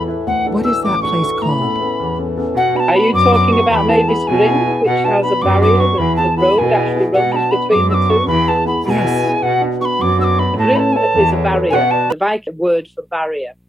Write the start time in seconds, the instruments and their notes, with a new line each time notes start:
Already playing: harmonium A2 E3
0.07 grand piano E4 A4 B4
0.27 grand piano D2, tin whistle F#5
0.46 grand piano D4 F#4 A4
0.65 grand piano D4 F#4 A4, tin whistle E6
0.84 grand piano A1, tin whistle D6
1.02 grand piano D4 F#4 A4, tin whistle C#6
1.22 grand piano D4 F#4 A4
1.42 grand piano A2, tin whistle B5
1.61 grand piano B3 C#4 A4
1.80 grand piano B3 C#4 A4
2.00 grand piano E2
2.18 grand piano B3 C#4 A4
2.37 grand piano B3 C#4 A4
2.55 cello B2, grand piano B2, tin whistle F#5
2.75 grand piano B3 D4 F#4, tin whistle B5
2.80 tin whistle A5
2.94 grand piano B3 D4 F#4, tin whistle B5
3.13 cello F#2, grand piano F#3, tin whistle D6
3.32 grand piano B3 D4 F#4, tin whistle D6
3.50 grand piano B3 D4 F#4, tin whistle C#6
3.70 cello E2, grand piano E3, tin whistle C#6
3.75 tin whistle B5
3.88 grand piano B3 E4 G#4, tin whistle A5
4.08 grand piano B3 E4 G#4, tin whistle B5
4.27 grand piano B2, cello B2, tin whistle G#5
4.46 grand piano B3 E4 G#4
4.66 grand piano B3 E4 G#4
4.85 grand piano B2, cello B2, tin whistle F#5
5.04 grand piano B3 D4 F#4, tin whistle A5
5.23 grand piano B3 D4 F#4, tin whistle B5
5.42 cello F#2, grand piano F#3, tin whistle D6
5.61 grand piano B3 D4 F#4, tin whistle D6
5.80 grand piano B3 D4 F#4, tin whistle C#6
5.98 cello E2, grand piano E3, tin whistle B5
6.16 grand piano B3 E4 G#4, tin whistle A5
6.37 grand piano B3 E4 G#4, tin whistle B5
6.54 cello B2, grand piano B2, tin whistle B5
6.58 tin whistle G#5
6.75 grand piano B3 E4 G#4
6.95 grand piano B3 E4 G#4
7.14 cello B2, grand piano B2, tin whistle F#5
7.32 grand piano B3 D4 F#4, tin whistle A5 B5
7.51 grand piano B3 D4 F#4, tin whistle B5
7.71 cello F#2, grand piano F#3, tin whistle D6
7.90 grand piano B3 D4 F#4, tin whistle E6
7.94 tin whistle D6
8.09 grand piano B3 D4 F#4, tin whistle C#6
8.28 cello E2, grand piano E3, tin whistle B5
8.48 grand piano B3 E4 G#4, tin whistle A5
8.65 grand piano B3 E4 G#4, tin whistle B5
8.85 cello B2, grand piano B2, tin whistle B5
8.90 tin whistle G#5
9.04 grand piano B3 E4 G#4
9.24 grand piano B3 E4 G#4
9.42 grand piano B2, cello B2, tin whistle F#5
9.61 grand piano B3 D4 F#4
9.80 grand piano B3 D4 F#4, tin whistle C#6
9.85 tin whistle B5
9.99 cello F#2, grand piano F#3, tin whistle D6
10.18 grand piano B3 D4 F#4, tin whistle E6
10.24 tin whistle D6
10.38 grand piano B3 D4 F#4, tin whistle B5
10.56 cello A2, grand piano A3, tin whistle A5
10.76 grand piano A4 B4 C#5, tin whistle A5 B5
10.93 grand piano A4 B4 C#5, tin whistle G#5 A5
11.14 cello E2, grand piano E3
11.34 grand piano A4 B4 C#5
11.53 grand piano A4 B4 C#5
11.70 cello B2, grand piano B3, hammered dulcimer F#4, tin whistle G#5
11.75 tin whistle F#5
11.91 grand piano F#4 B4 D5, tin whistle A5